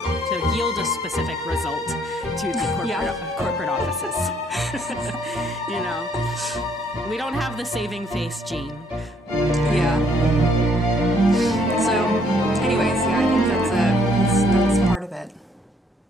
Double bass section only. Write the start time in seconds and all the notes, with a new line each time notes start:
0.05 D#2
0.42 D#2
0.78 D#2
1.14 D#2
1.51 D#2
1.87 D#2
2.24 E1
2.63 E1
3.02 E1
3.40 F1
3.79 F1
4.17 F1
4.56 A#1
4.96 A#1
5.36 A#1
5.75 A#1
6.15 A#1
6.54 A#1
6.94 A#1
7.34 A#1
7.73 A#1
8.12 A#1
8.52 A#1
8.92 A#1
9.31 A#1
11.51 F1
13.71 A#1